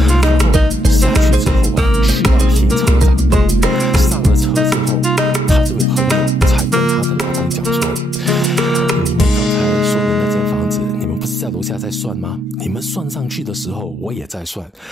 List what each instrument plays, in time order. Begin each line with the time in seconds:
Already playing: 808-style bass C2, tine electric piano C3 G#3 A#3 D#4, clean electric guitar D#4
0.09 tenor saxophone F4, shaker
0.23 tenor saxophone D#4, finger snap, cross-stick, high conga, low conga, shaker
0.40 808-style bass G#1, finger snap, cross-stick, shaker
0.54 tenor saxophone D#4, clean electric guitar D#4 A#4, kick, low conga, shaker
0.71 high conga, shaker
0.83 808-style bass G#1, tine electric piano C3 G#3 A#3 D#4, clean electric guitar G#4 C5, shaker
1.02 tenor saxophone C4, high conga, shaker
1.15 808-style bass A#1, tenor saxophone D#4, finger snap, cross-stick, low conga, shaker
1.33 clean electric guitar G#4 C5, shaker
1.46 808-style bass G#1, tenor saxophone C4, clean electric guitar G4 A#4, finger snap, kick, cross-stick, low conga, shaker
1.64 shaker
1.76 808-style bass G#1, tine electric piano C3 G#3 A#3 B3, tenor saxophone A#3, clean electric guitar C5 D#5, kick, shaker
1.85 tine electric piano C4
1.94 shaker
2.08 clean electric guitar G#4 C5, high conga, shaker
2.25 808-style bass A#1, tenor saxophone C4, clean electric guitar G4 A#4, finger snap, kick, cross-stick, high conga, shaker
2.39 clean electric guitar D#4 G#4, shaker
2.56 shaker
2.70 tenor saxophone A#3, high conga, low conga, shaker
2.87 808-style bass C2, finger snap, cross-stick, shaker
3.01 clean electric guitar D#4 A#4, kick, low conga, shaker
3.18 high conga, shaker
3.31 808-style bass F1, tine electric piano C3 G#3 A#3 F4, tenor saxophone G#3, clean electric guitar G#4 C5, kick, shaker
3.49 high conga, shaker
3.63 tenor saxophone C4, clean electric guitar D#4 A#4, finger snap, cross-stick, low conga, shaker
3.80 shaker
3.94 clean electric guitar F4 G#4, finger snap, kick, cross-stick, low conga, shaker
4.11 shaker
4.24 tine electric piano C3 G3 A#3 D#4, kick, shaker
4.42 shaker
4.56 tenor saxophone D#4, shaker
4.72 finger snap, cross-stick, shaker
4.87 shaker
5.03 tenor saxophone F4, shaker
5.17 tenor saxophone D#4, finger snap, cross-stick, shaker
5.35 finger snap, cross-stick, shaker
5.49 tenor saxophone D#4, kick, shaker
5.66 shaker
5.78 tine electric piano C3 G3 A#3 C4, shaker
5.97 tenor saxophone C4, shaker
6.10 tenor saxophone D#4, finger snap, cross-stick, shaker
6.28 shaker
6.41 tenor saxophone C4, finger snap, kick, cross-stick, shaker
6.59 shaker
6.71 tine electric piano C#3 F3 A#3 F4, tenor saxophone A#3, shaker
6.89 shaker
7.03 shaker
7.20 tenor saxophone C4, finger snap, cross-stick, shaker
7.34 shaker
7.51 shaker
7.65 tenor saxophone A#3, shaker
7.82 finger snap, cross-stick, shaker
7.96 shaker
8.13 shaker
8.26 tine electric piano C#3 F3 A#3 F4, tenor saxophone G#3, shaker
8.44 shaker
8.58 tenor saxophone A#3, finger snap, cross-stick, shaker
8.75 shaker
8.89 finger snap, cross-stick, shaker
9.06 shaker
9.15 tine electric piano C3 G#3
9.20 tenor saxophone G#3, tine electric piano A#3, kick, crash
9.25 tine electric piano D#4